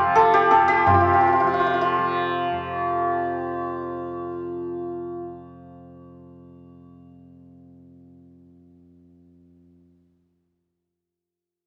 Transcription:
0.00 0.62 F2 medium
0.00 0.87 C3 medium
0.00 0.06 F3 medium
0.00 0.86 F4 medium
0.00 0.33 G4 loud
0.00 0.15 A4 loud
0.06 1.43 F3 medium
0.16 0.50 A4 loud
0.16 tabla na medium
0.34 0.68 G4 loud
0.34 tabla te medium
0.51 3.45 A4 loud
0.51 tabla te loud
0.62 2.51 F2 medium
0.68 3.81 G4 loud
0.68 tabla te medium
0.87 8.02 C3 medium
0.87 0.94 F4 medium
0.87 tabla na loud
0.87 tabla ge loud
0.94 1.00 F4 medium
1.01 1.07 F4 medium
1.07 1.13 F4 medium
1.14 1.20 F4 medium
1.21 1.27 F4 medium
1.27 1.32 F4 medium
1.33 1.40 F4 medium
1.40 1.98 F3 medium
1.40 1.46 F4 medium
1.47 1.53 F4 medium
1.54 1.59 F4 medium
1.60 1.66 F4 medium
1.67 1.73 F4 medium
1.74 1.81 F4 medium
1.81 5.18 F4 medium
1.98 8.99 F3 medium
2.52 9.67 F2 medium

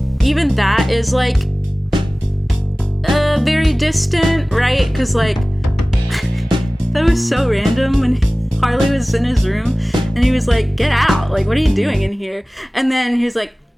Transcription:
0.00 0.18 C2 medium
0.20 0.47 C2 medium
0.20 kick medium
0.20 closed hi-hat medium
0.49 0.76 C2 medium
0.49 closed hi-hat medium
0.77 1.05 C2 medium
0.77 snare loud
0.77 closed hi-hat medium
1.06 1.34 C2 medium
1.06 closed hi-hat medium
1.35 1.89 G1 medium
1.35 kick medium
1.35 closed hi-hat medium
1.64 closed hi-hat soft
1.92 2.19 G1 medium
1.92 snare loud
1.92 closed hi-hat medium
2.21 2.48 G1 medium
2.21 closed hi-hat medium
2.49 2.77 G1 medium
2.49 kick medium
2.49 closed hi-hat medium
2.79 3.06 G1 medium
2.79 closed hi-hat medium
3.07 3.34 G1 medium
3.07 snare medium
3.07 closed hi-hat medium
3.36 3.63 D2 medium
3.36 closed hi-hat soft
3.64 3.91 G1 medium
3.64 kick medium
3.64 closed hi-hat medium
3.93 4.20 G1 medium
3.93 closed hi-hat medium
4.22 4.49 G1 medium
4.22 snare loud
4.22 closed hi-hat medium
4.51 4.77 G1 medium
4.51 closed hi-hat medium
4.79 5.06 G1 medium
4.79 kick medium
4.79 snare medium
4.95 snare soft
5.09 5.35 G1 medium
5.22 high tom medium
5.36 5.63 G1 medium
5.36 mid tom medium
5.64 5.92 G1 medium
5.64 floor tom medium
5.79 floor tom medium
5.93 6.17 A#1 medium
5.93 kick medium
5.93 crash medium
6.22 6.46 A#1 medium
6.22 closed hi-hat medium
6.50 6.75 A#1 medium
6.50 snare loud
6.50 closed hi-hat medium
6.79 7.03 A#1 medium
6.79 closed hi-hat medium
7.07 7.31 A#2 medium
7.07 kick medium
7.07 closed hi-hat medium
7.36 7.60 A#1 medium
7.36 closed hi-hat medium
7.65 7.89 A#1 medium
7.65 snare loud
7.65 closed hi-hat medium
7.94 8.18 G#1 medium
7.94 kick medium
7.94 closed hi-hat medium
8.22 8.46 A1 medium
8.22 kick loud
8.22 closed hi-hat medium
8.51 8.75 A1 medium
8.51 closed hi-hat medium
8.79 9.03 A1 medium
8.79 snare medium
8.79 closed hi-hat loud
9.08 9.32 A1 medium
9.08 closed hi-hat medium
9.37 9.60 A1 medium
9.37 kick medium
9.37 closed hi-hat loud
9.65 9.89 A1 medium
9.65 closed hi-hat medium
9.93 10.18 A1 medium
9.93 snare loud
9.93 closed hi-hat medium
10.22 10.46 A1 medium
10.22 kick medium
10.22 closed hi-hat medium
10.51 10.75 G1 medium
10.51 kick medium
10.51 closed hi-hat medium
10.80 11.04 G1 medium
10.80 closed hi-hat medium
11.08 11.33 G1 medium
11.08 snare loud
11.08 closed hi-hat medium
11.37 11.61 G1 medium
11.37 closed hi-hat medium
11.66 11.90 G2 medium
11.66 kick medium
11.66 closed hi-hat medium
11.94 12.10 G1 medium
11.94 closed hi-hat medium

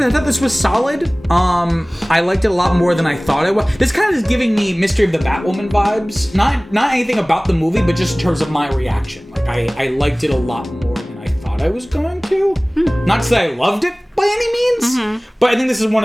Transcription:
0.07 0.67 D#2 loud
0.07 2.60 C#3 medium
0.07 2.61 F3 medium
0.07 kick loud
0.11 2.62 G3 medium
0.11 2.64 C4 medium
0.11 closed hi-hat medium
0.43 closed hi-hat medium
0.60 kick medium
0.74 snare loud
0.74 clap loud
0.74 closed hi-hat medium
1.05 1.34 C#2 loud
1.05 kick medium
1.05 closed hi-hat medium
1.25 kick medium
1.37 kick medium
1.37 closed hi-hat medium
1.70 1.98 D#2 medium
1.70 closed hi-hat medium
2.02 snare loud
2.02 clap medium
2.02 closed hi-hat medium
2.34 2.50 D#2 medium
2.34 kick loud
2.34 closed hi-hat medium
2.64 5.16 C#3 medium
2.64 5.17 F3 medium
2.64 2.94 C5 loud
2.64 kick loud
2.64 closed hi-hat medium
2.69 5.20 C3 medium
2.69 5.19 G#3 medium
2.98 3.44 A#4 medium
2.98 closed hi-hat medium
3.30 snare loud
3.30 clap loud
3.30 closed hi-hat medium
3.61 kick medium
3.61 closed hi-hat medium
3.80 kick medium
3.94 closed hi-hat medium
4.24 4.71 C#5 medium
4.24 kick medium
4.24 closed hi-hat medium
4.57 snare loud
4.57 clap medium
4.57 closed hi-hat medium
4.90 kick loud
4.90 closed hi-hat medium
5.18 7.71 C#3 medium
5.18 7.72 F3 medium
5.18 kick loud
5.18 closed hi-hat medium
5.23 7.73 G3 medium
5.23 7.74 C4 medium
5.54 closed hi-hat medium
5.71 kick medium
5.85 snare loud
5.85 clap loud
5.85 closed hi-hat medium
6.16 kick loud
6.16 open hi-hat medium
6.35 kick loud
6.48 kick medium
6.48 closed hi-hat medium
6.81 closed hi-hat medium
7.13 snare loud
7.13 clap medium
7.13 closed hi-hat medium
7.45 kick loud
7.45 closed hi-hat medium
7.75 8.33 A#1 loud
7.75 10.27 C#3 medium
7.75 10.28 F3 medium
7.75 8.05 C5 loud
7.75 kick loud
7.75 closed hi-hat medium
7.80 10.30 C3 medium
7.80 10.29 G#3 medium
8.09 8.55 A#4 medium
8.09 closed hi-hat medium
8.41 snare loud
8.41 clap loud
8.41 closed hi-hat medium
8.71 9.00 G#1 loud
8.71 kick medium
8.71 closed hi-hat medium
8.91 kick medium
9.04 closed hi-hat medium
9.35 9.65 A#1 medium
9.35 9.82 C#5 medium
9.35 kick medium
9.35 closed hi-hat medium
9.68 snare loud
9.68 clap medium
9.68 closed hi-hat medium
10.00 10.16 A#1 medium
10.00 kick loud
10.00 closed hi-hat medium
10.29 10.89 D#2 loud
10.29 12.81 C#3 medium
10.29 12.83 F3 medium
10.29 kick loud
10.29 closed hi-hat medium
10.34 12.84 G3 medium
10.34 12.85 C4 medium
10.65 closed hi-hat medium
10.82 kick medium
10.96 snare loud
10.96 clap loud
10.96 closed hi-hat medium
11.27 11.55 C#2 loud
11.27 kick medium
11.27 closed hi-hat medium
11.46 kick medium
11.59 kick medium
11.59 closed hi-hat medium
11.91 12.20 D#2 medium
11.91 closed hi-hat medium
12.23 snare loud
12.23 clap medium
12.23 closed hi-hat medium
12.56 12.71 D#2 medium
12.56 kick loud
12.56 closed hi-hat medium
12.85 13.39 A#1 loud
12.85 13.39 C#3 medium
12.85 13.39 F3 medium
12.85 13.16 C5 medium
12.85 kick loud
12.85 closed hi-hat medium
12.90 13.39 C3 medium
12.90 13.39 G#3 medium
13.19 13.39 A#4 medium
13.19 closed hi-hat medium

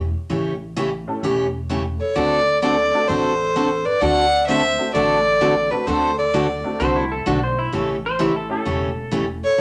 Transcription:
0.00 0.12 E1 medium
0.30 1.05 A1 medium
0.30 0.53 C#3 medium
0.30 0.52 E3 soft
0.30 0.53 A3 medium
0.30 0.53 C#4 medium
0.30 0.53 G4 medium
0.76 0.89 C#3 medium
0.76 0.89 E3 medium
0.76 0.89 A3 medium
0.76 0.89 C#4 medium
0.76 0.89 G4 medium
1.08 1.22 A3 medium
1.08 1.22 C#4 medium
1.08 1.22 E4 soft
1.08 1.22 G4 soft
1.08 1.22 A4 medium
1.23 1.97 E1 medium
1.23 1.46 C#3 medium
1.23 1.46 E3 medium
1.23 1.46 A3 medium
1.23 1.46 C#4 medium
1.23 1.46 G4 medium
1.69 1.81 C#3 medium
1.69 1.81 E3 medium
1.69 1.82 A3 medium
1.69 1.82 C#4 medium
1.69 1.82 G4 medium
2.00 2.16 A4 medium
2.00 2.17 C#5 medium
2.15 2.90 D2 medium
2.15 2.38 D3 medium
2.15 2.38 A3 medium
2.15 2.38 C4 medium
2.15 2.39 F#4 medium
2.15 2.61 A4 medium
2.15 2.39 A4 medium
2.15 2.61 D5 loud
2.62 2.74 D3 medium
2.62 2.74 A3 medium
2.62 2.74 C4 medium
2.62 2.75 F#4 medium
2.62 3.08 A4 medium
2.62 2.75 A4 medium
2.62 3.09 D5 loud
2.93 3.07 A3 medium
2.93 3.07 C4 medium
2.93 3.08 D4 medium
2.93 3.08 F#4 medium
2.93 3.08 A4 medium
3.08 3.83 A1 medium
3.08 3.31 D3 soft
3.08 3.32 A3 medium
3.08 3.32 C4 medium
3.08 3.32 F#4 medium
3.08 3.87 A4 medium
3.08 3.32 A4 medium
3.08 3.87 C5 medium
3.56 3.67 D3 medium
3.56 3.68 A3 medium
3.56 3.68 C4 medium
3.56 3.68 F#4 medium
3.56 3.68 A4 medium
3.85 4.02 B4 medium
3.85 4.03 D5 medium
4.01 4.76 D2 medium
4.01 4.24 D3 medium
4.01 4.24 A3 medium
4.01 4.24 C4 medium
4.01 4.25 F#4 medium
4.01 4.25 A4 medium
4.01 4.47 D5 medium
4.01 4.46 F#5 loud
4.47 4.60 D3 medium
4.47 4.60 A3 medium
4.47 4.60 C4 medium
4.47 4.61 F#4 medium
4.47 4.61 A4 medium
4.47 4.91 C5 medium
4.47 4.90 E5 loud
4.78 4.93 A3 medium
4.78 4.93 C4 medium
4.78 4.93 D4 medium
4.78 4.93 F#4 medium
4.78 4.93 A4 medium
4.94 5.69 A1 medium
4.94 5.17 D3 medium
4.94 5.17 A3 medium
4.94 5.17 C4 medium
4.94 5.17 F#4 medium
4.94 5.72 A4 medium
4.94 5.17 A4 medium
4.94 5.73 D5 loud
5.41 5.53 D3 medium
5.41 5.53 A3 medium
5.41 5.53 C4 medium
5.41 5.53 F#4 medium
5.41 5.53 A4 medium
5.70 5.85 A3 medium
5.70 5.85 C4 medium
5.70 5.86 D4 medium
5.70 5.89 F#4 medium
5.70 5.86 F#4 medium
5.70 5.86 A4 medium
5.70 5.88 B4 medium
5.86 6.62 D2 medium
5.86 6.10 D3 medium
5.86 6.10 A3 medium
5.86 6.10 C4 medium
5.86 6.10 F#4 medium
5.86 6.17 A4 medium
5.86 6.10 A4 medium
5.86 6.18 C5 medium
6.18 6.76 A4 medium
6.18 6.76 D5 medium
6.34 6.46 D3 medium
6.34 6.46 A3 medium
6.34 6.46 C4 medium
6.34 6.46 F#4 medium
6.34 6.46 A4 medium
6.64 6.78 A3 medium
6.64 6.78 C4 medium
6.64 6.79 D4 medium
6.64 6.79 F#4 medium
6.64 6.79 A4 medium
6.80 7.20 C2 medium
6.80 7.03 D3 medium
6.80 7.03 A3 medium
6.80 7.03 C4 medium
6.80 7.03 F#4 medium
6.80 7.03 A4 medium
6.80 6.95 C5 medium
6.96 7.11 E4 medium
7.12 7.26 A4 medium
7.26 7.66 B1 medium
7.26 7.38 D3 medium
7.26 7.38 A3 medium
7.26 7.38 C4 medium
7.26 7.42 D4 medium
7.26 7.39 F#4 medium
7.26 7.39 A4 medium
7.44 7.58 C5 medium
7.59 7.73 E4 medium
7.72 8.47 A1 medium
7.72 7.95 C#3 medium
7.72 7.95 E3 medium
7.72 7.96 A3 medium
7.72 7.96 C#4 medium
7.72 7.96 G4 medium
7.72 7.89 A4 medium
8.06 8.20 C5 loud
8.19 8.31 C#3 medium
8.19 8.31 E3 medium
8.19 8.31 A3 medium
8.19 8.31 C#4 medium
8.19 8.35 E4 medium
8.19 8.32 G4 medium
8.36 8.50 A4 medium
8.50 8.64 A3 medium
8.50 8.64 C#4 medium
8.50 8.64 E4 medium
8.50 8.64 G4 medium
8.50 8.64 A4 medium
8.50 9.26 A4 medium
8.65 9.40 E1 medium
8.65 8.88 C#3 medium
8.65 8.88 E3 medium
8.65 8.88 A3 medium
8.65 8.89 C#4 medium
8.65 8.89 G4 medium
9.11 9.24 C#3 medium
9.11 9.24 E3 medium
9.11 9.24 A3 medium
9.11 9.24 C#4 medium
9.11 9.24 G4 medium
9.44 9.60 A4 medium
9.44 9.60 C#5 loud

